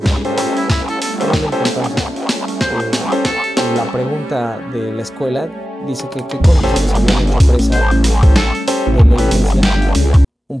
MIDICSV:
0, 0, Header, 1, 6, 480
1, 0, Start_track
1, 0, Tempo, 638298
1, 1005, Time_signature, 4, 2, 24, 8
1, 7706, End_track
2, 0, Start_track
2, 0, Title_t, "Harmonica"
2, 0, Program_c, 0, 22
2, 426, Note_on_c, 0, 64, 82
2, 489, Note_off_c, 0, 64, 0
2, 522, Note_on_c, 0, 64, 76
2, 615, Note_off_c, 0, 64, 0
2, 666, Note_on_c, 0, 69, 82
2, 729, Note_off_c, 0, 69, 0
2, 763, Note_on_c, 0, 69, 80
2, 856, Note_off_c, 0, 69, 0
2, 1962, Note_on_c, 0, 72, 89
2, 2166, Note_off_c, 0, 72, 0
2, 2444, Note_on_c, 0, 69, 93
2, 2647, Note_off_c, 0, 69, 0
2, 5801, Note_on_c, 0, 72, 88
2, 6006, Note_off_c, 0, 72, 0
2, 6283, Note_on_c, 0, 69, 95
2, 6486, Note_off_c, 0, 69, 0
2, 7240, Note_on_c, 0, 67, 89
2, 7445, Note_off_c, 0, 67, 0
2, 7706, End_track
3, 0, Start_track
3, 0, Title_t, "Grand piano"
3, 0, Program_c, 1, 0
3, 187, Note_on_c, 1, 67, 63
3, 187, Note_on_c, 1, 69, 62
3, 187, Note_on_c, 1, 72, 78
3, 188, Note_on_c, 1, 61, 68
3, 270, Note_off_c, 1, 61, 0
3, 270, Note_off_c, 1, 67, 0
3, 270, Note_off_c, 1, 69, 0
3, 270, Note_off_c, 1, 72, 0
3, 282, Note_on_c, 1, 67, 82
3, 283, Note_on_c, 1, 61, 89
3, 283, Note_on_c, 1, 69, 76
3, 283, Note_on_c, 1, 72, 97
3, 417, Note_off_c, 1, 61, 0
3, 417, Note_off_c, 1, 67, 0
3, 417, Note_off_c, 1, 72, 0
3, 418, Note_off_c, 1, 69, 0
3, 905, Note_on_c, 1, 67, 65
3, 906, Note_on_c, 1, 61, 70
3, 906, Note_on_c, 1, 69, 67
3, 906, Note_on_c, 1, 72, 80
3, 997, Note_off_c, 1, 61, 0
3, 997, Note_off_c, 1, 67, 0
3, 997, Note_off_c, 1, 69, 0
3, 998, Note_off_c, 1, 72, 0
3, 1146, Note_on_c, 1, 61, 90
3, 1146, Note_on_c, 1, 67, 78
3, 1146, Note_on_c, 1, 69, 84
3, 1146, Note_on_c, 1, 72, 100
3, 1237, Note_off_c, 1, 67, 0
3, 1237, Note_off_c, 1, 69, 0
3, 1238, Note_off_c, 1, 61, 0
3, 1238, Note_off_c, 1, 72, 0
3, 2347, Note_on_c, 1, 61, 88
3, 2347, Note_on_c, 1, 67, 79
3, 2347, Note_on_c, 1, 72, 97
3, 2348, Note_on_c, 1, 69, 79
3, 2438, Note_off_c, 1, 61, 0
3, 2438, Note_off_c, 1, 67, 0
3, 2438, Note_off_c, 1, 69, 0
3, 2438, Note_off_c, 1, 72, 0
3, 2684, Note_on_c, 1, 61, 91
3, 2684, Note_on_c, 1, 67, 87
3, 2684, Note_on_c, 1, 69, 85
3, 2684, Note_on_c, 1, 72, 102
3, 2818, Note_off_c, 1, 61, 0
3, 2818, Note_off_c, 1, 67, 0
3, 2818, Note_off_c, 1, 69, 0
3, 2818, Note_off_c, 1, 72, 0
3, 4989, Note_on_c, 1, 61, 95
3, 4989, Note_on_c, 1, 67, 83
3, 4989, Note_on_c, 1, 69, 86
3, 4989, Note_on_c, 1, 72, 100
3, 5079, Note_off_c, 1, 61, 0
3, 5079, Note_off_c, 1, 67, 0
3, 5079, Note_off_c, 1, 69, 0
3, 5079, Note_off_c, 1, 72, 0
3, 6188, Note_on_c, 1, 61, 87
3, 6188, Note_on_c, 1, 69, 81
3, 6188, Note_on_c, 1, 72, 98
3, 6189, Note_on_c, 1, 67, 81
3, 6278, Note_off_c, 1, 69, 0
3, 6279, Note_off_c, 1, 61, 0
3, 6279, Note_off_c, 1, 67, 0
3, 6279, Note_off_c, 1, 72, 0
3, 6524, Note_on_c, 1, 61, 94
3, 6524, Note_on_c, 1, 72, 109
3, 6525, Note_on_c, 1, 67, 82
3, 6525, Note_on_c, 1, 69, 86
3, 6658, Note_off_c, 1, 61, 0
3, 6658, Note_off_c, 1, 67, 0
3, 6658, Note_off_c, 1, 69, 0
3, 6658, Note_off_c, 1, 72, 0
3, 6906, Note_on_c, 1, 67, 67
3, 6906, Note_on_c, 1, 69, 70
3, 6906, Note_on_c, 1, 71, 80
3, 6907, Note_on_c, 1, 61, 71
3, 6997, Note_off_c, 1, 71, 0
3, 6998, Note_off_c, 1, 61, 0
3, 6998, Note_off_c, 1, 67, 0
3, 6998, Note_off_c, 1, 69, 0
3, 7706, End_track
4, 0, Start_track
4, 0, Title_t, "Analog synth pad"
4, 0, Program_c, 2, 89
4, 0, Note_on_c, 2, 55, 75
4, 0, Note_on_c, 2, 57, 70
4, 0, Note_on_c, 2, 61, 87
4, 4814, Note_off_c, 2, 57, 0
4, 4815, Note_off_c, 2, 55, 0
4, 4815, Note_off_c, 2, 61, 0
4, 4843, Note_on_c, 2, 57, 73
4, 4843, Note_on_c, 2, 61, 86
4, 4844, Note_on_c, 2, 55, 79
4, 7706, Note_off_c, 2, 55, 0
4, 7706, Note_off_c, 2, 57, 0
4, 7706, Note_off_c, 2, 61, 0
4, 7706, End_track
5, 0, Start_track
5, 0, Title_t, "Wobble bass"
5, 0, Program_c, 3, 39
5, 0, Note_on_c, 3, 37, 98
5, 165, Note_off_c, 3, 37, 0
5, 187, Note_on_c, 3, 37, 96
5, 405, Note_off_c, 3, 37, 0
5, 428, Note_on_c, 3, 33, 101
5, 749, Note_off_c, 3, 33, 0
5, 764, Note_on_c, 3, 31, 99
5, 989, Note_off_c, 3, 31, 0
5, 1002, Note_on_c, 3, 33, 94
5, 1228, Note_off_c, 3, 33, 0
5, 1245, Note_on_c, 3, 31, 98
5, 1709, Note_off_c, 3, 31, 0
5, 1724, Note_on_c, 3, 37, 99
5, 1845, Note_off_c, 3, 37, 0
5, 1868, Note_on_c, 3, 33, 93
5, 2565, Note_off_c, 3, 33, 0
5, 2827, Note_on_c, 3, 33, 93
5, 2925, Note_off_c, 3, 33, 0
5, 4845, Note_on_c, 3, 33, 99
5, 5069, Note_off_c, 3, 33, 0
5, 5084, Note_on_c, 3, 31, 97
5, 5549, Note_off_c, 3, 31, 0
5, 5565, Note_on_c, 3, 37, 95
5, 5685, Note_off_c, 3, 37, 0
5, 5709, Note_on_c, 3, 33, 99
5, 6406, Note_off_c, 3, 33, 0
5, 6669, Note_on_c, 3, 33, 94
5, 6990, Note_off_c, 3, 33, 0
5, 7006, Note_on_c, 3, 31, 96
5, 7470, Note_off_c, 3, 31, 0
5, 7486, Note_on_c, 3, 37, 94
5, 7706, Note_off_c, 3, 37, 0
5, 7706, End_track
6, 0, Start_track
6, 0, Title_t, "Drums"
6, 43, Note_on_c, 9, 36, 93
6, 44, Note_on_c, 9, 38, 60
6, 44, Note_on_c, 9, 46, 38
6, 118, Note_off_c, 9, 36, 0
6, 119, Note_off_c, 9, 38, 0
6, 119, Note_off_c, 9, 46, 0
6, 186, Note_on_c, 9, 46, 19
6, 261, Note_off_c, 9, 46, 0
6, 283, Note_on_c, 9, 46, 65
6, 358, Note_off_c, 9, 46, 0
6, 426, Note_on_c, 9, 46, 27
6, 501, Note_off_c, 9, 46, 0
6, 523, Note_on_c, 9, 36, 92
6, 523, Note_on_c, 9, 38, 69
6, 523, Note_on_c, 9, 46, 41
6, 598, Note_off_c, 9, 36, 0
6, 598, Note_off_c, 9, 38, 0
6, 598, Note_off_c, 9, 46, 0
6, 665, Note_on_c, 9, 46, 20
6, 741, Note_off_c, 9, 46, 0
6, 764, Note_on_c, 9, 46, 68
6, 840, Note_off_c, 9, 46, 0
6, 908, Note_on_c, 9, 46, 29
6, 983, Note_off_c, 9, 46, 0
6, 1003, Note_on_c, 9, 36, 93
6, 1004, Note_on_c, 9, 38, 71
6, 1004, Note_on_c, 9, 46, 36
6, 1078, Note_off_c, 9, 36, 0
6, 1079, Note_off_c, 9, 38, 0
6, 1079, Note_off_c, 9, 46, 0
6, 1145, Note_on_c, 9, 46, 20
6, 1220, Note_off_c, 9, 46, 0
6, 1242, Note_on_c, 9, 38, 73
6, 1242, Note_on_c, 9, 46, 66
6, 1318, Note_off_c, 9, 38, 0
6, 1318, Note_off_c, 9, 46, 0
6, 1385, Note_on_c, 9, 46, 29
6, 1460, Note_off_c, 9, 46, 0
6, 1483, Note_on_c, 9, 36, 96
6, 1483, Note_on_c, 9, 38, 75
6, 1483, Note_on_c, 9, 46, 40
6, 1558, Note_off_c, 9, 36, 0
6, 1559, Note_off_c, 9, 38, 0
6, 1559, Note_off_c, 9, 46, 0
6, 1627, Note_on_c, 9, 46, 19
6, 1702, Note_off_c, 9, 46, 0
6, 1723, Note_on_c, 9, 38, 76
6, 1723, Note_on_c, 9, 46, 68
6, 1798, Note_off_c, 9, 38, 0
6, 1798, Note_off_c, 9, 46, 0
6, 1867, Note_on_c, 9, 46, 29
6, 1942, Note_off_c, 9, 46, 0
6, 1961, Note_on_c, 9, 38, 79
6, 1961, Note_on_c, 9, 46, 36
6, 1963, Note_on_c, 9, 36, 93
6, 2036, Note_off_c, 9, 38, 0
6, 2036, Note_off_c, 9, 46, 0
6, 2038, Note_off_c, 9, 36, 0
6, 2105, Note_on_c, 9, 46, 20
6, 2181, Note_off_c, 9, 46, 0
6, 2203, Note_on_c, 9, 38, 82
6, 2203, Note_on_c, 9, 46, 69
6, 2278, Note_off_c, 9, 38, 0
6, 2278, Note_off_c, 9, 46, 0
6, 2346, Note_on_c, 9, 46, 28
6, 2421, Note_off_c, 9, 46, 0
6, 2443, Note_on_c, 9, 36, 97
6, 2443, Note_on_c, 9, 38, 94
6, 2443, Note_on_c, 9, 46, 43
6, 2518, Note_off_c, 9, 36, 0
6, 2518, Note_off_c, 9, 38, 0
6, 2518, Note_off_c, 9, 46, 0
6, 2586, Note_on_c, 9, 46, 21
6, 2661, Note_off_c, 9, 46, 0
6, 2684, Note_on_c, 9, 38, 85
6, 2684, Note_on_c, 9, 46, 67
6, 2759, Note_off_c, 9, 38, 0
6, 2759, Note_off_c, 9, 46, 0
6, 2827, Note_on_c, 9, 46, 29
6, 2902, Note_off_c, 9, 46, 0
6, 4508, Note_on_c, 9, 48, 56
6, 4584, Note_off_c, 9, 48, 0
6, 4604, Note_on_c, 9, 47, 74
6, 4679, Note_off_c, 9, 47, 0
6, 4748, Note_on_c, 9, 45, 83
6, 4823, Note_off_c, 9, 45, 0
6, 4844, Note_on_c, 9, 36, 122
6, 4846, Note_on_c, 9, 46, 40
6, 4846, Note_on_c, 9, 49, 99
6, 4920, Note_off_c, 9, 36, 0
6, 4921, Note_off_c, 9, 46, 0
6, 4921, Note_off_c, 9, 49, 0
6, 4989, Note_on_c, 9, 46, 21
6, 5064, Note_off_c, 9, 46, 0
6, 5084, Note_on_c, 9, 46, 73
6, 5159, Note_off_c, 9, 46, 0
6, 5229, Note_on_c, 9, 46, 31
6, 5304, Note_off_c, 9, 46, 0
6, 5326, Note_on_c, 9, 38, 115
6, 5326, Note_on_c, 9, 46, 41
6, 5402, Note_off_c, 9, 38, 0
6, 5402, Note_off_c, 9, 46, 0
6, 5469, Note_on_c, 9, 46, 21
6, 5544, Note_off_c, 9, 46, 0
6, 5565, Note_on_c, 9, 36, 103
6, 5566, Note_on_c, 9, 46, 71
6, 5640, Note_off_c, 9, 36, 0
6, 5641, Note_off_c, 9, 46, 0
6, 5708, Note_on_c, 9, 46, 31
6, 5783, Note_off_c, 9, 46, 0
6, 5806, Note_on_c, 9, 46, 41
6, 5882, Note_off_c, 9, 46, 0
6, 5950, Note_on_c, 9, 46, 21
6, 6025, Note_off_c, 9, 46, 0
6, 6047, Note_on_c, 9, 37, 40
6, 6047, Note_on_c, 9, 46, 77
6, 6122, Note_off_c, 9, 37, 0
6, 6122, Note_off_c, 9, 46, 0
6, 6187, Note_on_c, 9, 36, 113
6, 6188, Note_on_c, 9, 46, 31
6, 6263, Note_off_c, 9, 36, 0
6, 6263, Note_off_c, 9, 46, 0
6, 6285, Note_on_c, 9, 38, 126
6, 6285, Note_on_c, 9, 46, 45
6, 6360, Note_off_c, 9, 38, 0
6, 6360, Note_off_c, 9, 46, 0
6, 6429, Note_on_c, 9, 46, 21
6, 6504, Note_off_c, 9, 46, 0
6, 6524, Note_on_c, 9, 46, 74
6, 6599, Note_off_c, 9, 46, 0
6, 6764, Note_on_c, 9, 36, 122
6, 6839, Note_off_c, 9, 36, 0
6, 6906, Note_on_c, 9, 46, 42
6, 6981, Note_off_c, 9, 46, 0
6, 7003, Note_on_c, 9, 46, 70
6, 7078, Note_off_c, 9, 46, 0
6, 7147, Note_on_c, 9, 46, 29
6, 7222, Note_off_c, 9, 46, 0
6, 7242, Note_on_c, 9, 38, 124
6, 7242, Note_on_c, 9, 46, 40
6, 7317, Note_off_c, 9, 38, 0
6, 7317, Note_off_c, 9, 46, 0
6, 7385, Note_on_c, 9, 46, 20
6, 7460, Note_off_c, 9, 46, 0
6, 7481, Note_on_c, 9, 46, 73
6, 7556, Note_off_c, 9, 46, 0
6, 7625, Note_on_c, 9, 46, 31
6, 7627, Note_on_c, 9, 36, 112
6, 7700, Note_off_c, 9, 46, 0
6, 7702, Note_off_c, 9, 36, 0
6, 7706, End_track
0, 0, End_of_file